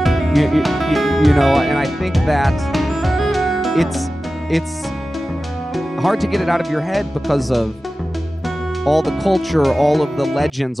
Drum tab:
HH |xxxxxxx|xxxxxxx|xxxxxxx|xxxxxxx|
SD |-ooo-oo|--oo---|-------|-------|
BD |o---o--|oo-o---|-------|-------|

HH |xxxxxxx|
SD |-------|
BD |-------|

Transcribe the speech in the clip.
you, you you know, and I think that it's it's hard to get it out of your head because of all the culture, all of the legends,